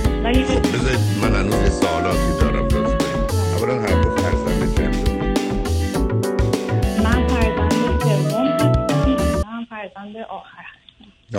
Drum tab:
HH |x-x-x-o-x-x-x-o-|x-x-x-o-x-x-x-o-|x-x-x-o-x-x-x-o-|x-x-x-o-x-x-x-o-|
SD |----o-------o---|----o-------o---|-o--o------oo---|-o--o-------o---|
BD |o-o--------o----|o-o--------o-o--|o-o--------o--o-|o-o--------o-o--|